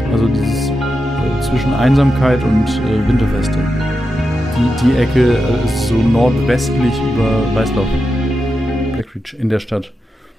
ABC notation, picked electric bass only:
X:1
M:4/4
L:1/8
Q:1/4=80
K:Db
V:1 name="Picked electric bass" clef=bass
D,,3 A,,,2 D,,3 | A,,,3 E,,2 C,, A,,, C,, | D,,3 A,,,2 D,,3 |]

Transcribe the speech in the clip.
Also dieses äh, zwischen Einsamkeit und äh, Winterfeste. Die, die Ecke äh, so nordwestlich über Weißlauf. Blackreach in der Stadt.